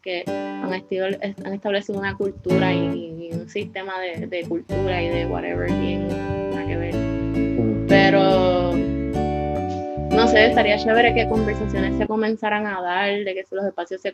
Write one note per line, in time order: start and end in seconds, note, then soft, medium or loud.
0.26 0.67 G3 medium
0.26 0.69 D4 medium
0.26 0.70 G4 medium
0.26 0.70 B4 medium
0.68 0.91 G3 soft
0.68 0.93 D4 soft
1.10 1.33 G3 soft
1.10 1.34 D4 medium
1.38 1.61 G3 soft
1.38 1.62 D4 medium
1.94 2.16 G3 medium
1.94 2.18 D4 medium
2.22 2.44 G3 medium
2.22 2.46 D4 medium
2.49 2.89 A2 medium
2.49 2.90 E3 medium
2.49 2.91 A3 medium
2.49 2.91 C#4 medium
2.49 2.92 E4 medium
2.49 2.92 C#5 medium
2.90 3.13 A2 soft
2.90 3.14 A3 soft
3.31 3.54 A2 medium
3.31 3.55 E3 medium
3.31 3.56 A3 medium
3.59 3.82 A2 soft
3.59 3.83 E3 medium
3.59 3.83 A3 medium
4.14 4.37 A2 medium
4.14 4.38 E3 medium
4.14 4.39 A3 medium
4.42 4.65 A2 medium
4.42 4.66 E3 medium
4.42 4.66 A3 medium
4.69 5.06 G1 medium
4.69 5.12 G3 medium
4.69 5.12 D4 medium
4.69 5.11 G4 medium
4.69 5.10 B4 medium
5.11 5.35 B1 medium
5.11 5.68 D4 soft
5.11 5.68 G4 soft
5.11 5.67 B4 soft
5.55 6.61 G1 medium
5.68 6.08 G3 medium
5.68 6.09 D4 medium
5.68 6.10 G4 medium
5.68 6.10 B4 medium
6.09 6.51 G3 medium
6.09 6.51 D4 medium
6.09 6.52 G4 medium
6.09 6.50 B4 medium
6.51 6.92 D4 soft
6.51 6.93 G4 soft
6.51 6.93 B4 medium
6.66 6.88 G1 medium
6.91 7.16 A1 medium
6.91 7.33 A3 medium
6.91 7.34 C#4 medium
6.91 7.34 E4 medium
6.91 7.33 C#5 medium
7.21 7.66 A1 medium
7.34 7.90 A3 soft
7.34 7.89 C#4 soft
7.34 7.88 E4 soft
7.34 7.88 C#5 soft
7.75 7.98 A1 medium
7.89 8.32 A2 medium
7.89 8.32 E3 medium
7.89 8.29 A3 medium
7.89 8.31 C#4 medium
7.89 8.31 E4 medium
7.89 8.31 C#5 medium
8.03 8.26 A2 loud
8.30 8.54 A1 medium
8.30 8.72 A3 medium
8.30 8.72 C#4 medium
8.30 8.72 E4 medium
8.30 8.70 C#5 medium
8.58 8.81 B1 medium
8.72 9.12 A3 soft
8.72 9.14 C#4 soft
8.72 9.14 E4 medium
8.72 9.13 C#5 medium
8.87 9.09 C#2 medium
9.13 9.56 D2 loud
9.13 9.55 A3 medium
9.13 9.56 D4 medium
9.13 9.56 F#4 medium
9.13 9.54 D5 medium
9.55 9.79 F#2 medium
9.55 10.11 D4 soft
9.55 10.10 F#4 soft
9.55 10.10 D5 soft
9.97 11.04 D2 medium
10.11 10.53 D3 medium
10.11 10.51 A3 medium
10.11 10.52 D4 medium
10.11 10.53 F#4 medium
10.11 10.52 D5 medium
10.52 10.94 A3 medium
10.52 10.94 D4 medium
10.52 10.94 F#4 medium
10.52 10.93 D5 medium
10.94 11.35 D4 soft
10.94 11.36 F#4 soft
10.94 11.35 D5 soft
11.08 11.30 B1 medium
11.34 11.58 C2 medium
11.34 11.76 G3 medium
11.34 11.76 C4 medium
11.34 11.75 E4 medium
11.34 11.74 C5 medium
11.63 12.06 C2 medium
11.75 12.06 G3 soft
11.75 12.06 C4 soft
11.75 12.06 E4 soft
11.75 12.06 C5 soft